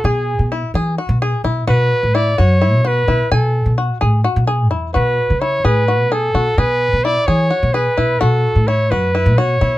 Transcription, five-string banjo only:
X:1
M:7/8
L:1/8
Q:1/4=129
K:Bdor
V:1 name="Five-string banjo"
G2 E G F G E | F2 E F E F E | g2 F G F G E | F2 E G F G F |
G2 E G F G E | F2 E F E F E |]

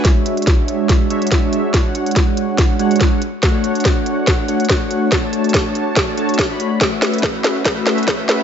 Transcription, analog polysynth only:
X:1
M:4/4
L:1/16
Q:"Swing 16ths" 1/4=142
K:Emix
V:1 name="Analog polysynth"
[G,DFce]8- [G,DFce]2 [G,DFce]2 [G,DFce]4 | [G,DFcf]8- [G,DFcf]2 [G,DFcf]4 z2 | [A,DFcf]8- [A,DFcf]2 [A,DFcf]2 [A,DFcf]4 | [A,DFca]8- [A,DFca]2 [A,DFca]3 [A,DFcb]3 |
[A,CFBe]8 [A,CFBe]8 |]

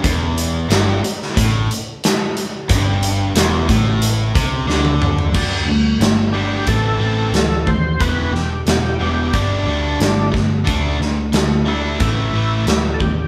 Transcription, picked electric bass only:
X:1
M:4/4
L:1/8
Q:1/4=90
K:Em
V:1 name="Picked electric bass" clef=bass
E,,,2 G,,, z A,,, z3 | G,,,2 E,,, A,,,2 C,, D,,2 | D,, D,, G,,,2 A,,, A,,, D,, ^D,, | E,,,2 E,,, E,,, G,,, D,, G,,, G,,, |
D,, D,, D,,2 A,,, A,,, D,, ^D,, |]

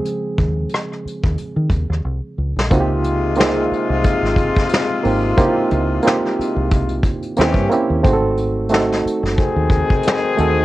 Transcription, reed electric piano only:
X:1
M:4/4
L:1/16
Q:"Swing 16ths" 1/4=90
K:Dblyd
V:1 name="Reed electric piano"
A8- A2 z6 | [B,CEF_G=G]3 z [B,CEFA]6 z4 [B,CEFG]2 | [B,CE=EFG]3 z [B,C_EFG]6 z2 [B,CD_FG]2 [B,CDFG]2 | [=A,CE_G_A=A]3 z [A,CEGA]6 z4 [A,CEGA]2 |]
V:2 name="Reed electric piano" clef=bass
[D,F,A,C]2 z12 z2 | z16 | z16 | z16 |]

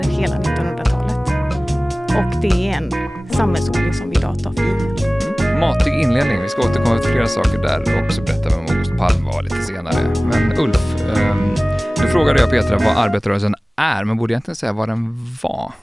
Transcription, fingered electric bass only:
X:1
M:4/4
L:1/16
Q:"Swing 16ths" 1/4=73
K:F#
V:1 name="Fingered electric bass" clef=bass
C,,2 D,, z B,,,2 C,,2 C,, z B,,, D,, B,,,3 z | F,,,2 G,,, z F,,,2 G,,,2 G,,, z F,,, A,,, F,,,3 z | F,,,2 G,,, z F,,,2 G,,,2 G,,, z F,,, A,,, F,,,3 z | =E,,,2 F,,, z E,,,2 F,,,2 F,,, z E,,, G,,, E,,,3 z |]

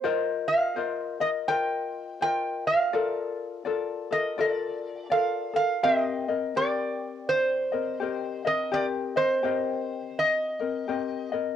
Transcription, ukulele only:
X:1
M:4/4
L:1/8
Q:"Swing" 1/4=83
K:Cdor
V:1 name="Ukulele"
[FBce]2 [FBce] [FBe] [FBce]2 [FBce]2 | [FABd]2 [FABd] [FAB] [FABd]2 [FABd] [FAB] | [CGBe] [CBe] [CGB]3 [CBe] [CGBe] [CBe] | [CGB] [CBe] [CGBe]3 [CBe] [CGBe] [CBe] |]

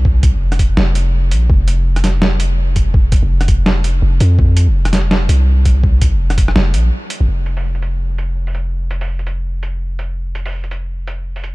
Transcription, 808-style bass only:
X:1
M:4/4
L:1/16
Q:"Swing 16ths" 1/4=166
K:Cphr
V:1 name="808-style bass" clef=bass
C,,3 F,,,4- F,,, F,,,6 B,,,2 | F,,,16- | F,,,3 F,,,8- F,,, F,,,2 F,,2- | F,,3 F,,,6- F,,, C,,6- |
C,,3 F,,,4- F,,, F,,,2 B,,,2 z3 A,,, | F,,,16- | F,,,16- | F,,,16 |]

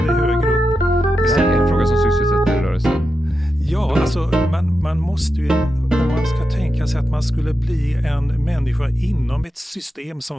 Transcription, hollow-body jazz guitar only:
X:1
M:4/4
L:1/8
Q:"Swing" 1/4=157
K:Bb
V:1 name="Hollow-body jazz guitar"
z6 z [F,CE_A]- | [F,CE_A]2 z3 [_A,DG] z [E,G,CF] | z4 z [E,G,CF] z [F,EAc] | z4 z [F,EAc] z [B,DAc] |
[B,DAc]8- | [B,DAc]8 |]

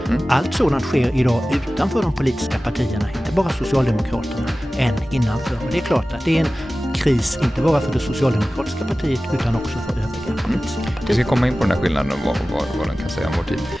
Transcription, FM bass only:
X:1
M:4/4
L:1/16
Q:"Swing 16ths" 1/4=122
K:Cdor
V:1 name="FM bass" clef=bass
F,,3 F,,3 F,,3 F,,3 F,, z E,, z | E,,3 E,,3 E,,3 E,,3 E,,, z B,,, z | C,,3 C,,3 C,,3 C,,3 C,, z C,, z | _D,,3 D,,3 D,,3 D,,3 D,, z D,, z |
F,,3 F,,3 F,,3 F,,3 F,, z E,, z | E,,3 E,,3 E,,3 E,,3 E,, z E,, z | C,,3 C,,3 C,,3 C,,3 C,, z C,, z |]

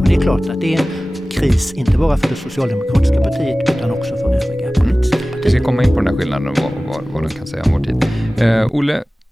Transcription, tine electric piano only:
X:1
M:4/4
L:1/8
Q:"Swing 16ths" 1/4=83
K:C#m
V:1 name="Tine electric piano"
[F,CEGA]8 | [B,,CDEB]8 | [C,CDEB]8 |]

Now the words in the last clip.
Och det är klart att det är en kris, inte bara för det socialdemokratiska partiet utan också för övriga mm. politiska partier. Vi ska komma in på den här skillnaden vad, vad, vad den kan säga om vår tid. Eh, Olle,